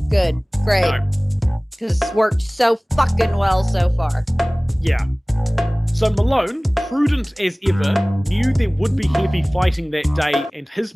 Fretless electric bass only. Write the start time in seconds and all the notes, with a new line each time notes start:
Already playing: D2
0.24 B1
0.53 G1
1.43 A1
2.91 E1
3.50 A1
4.28 E1
4.99 C2
5.29 A1
6.18 G1
7.66 G2
8.26 G1
9.03 D2
10.04 D2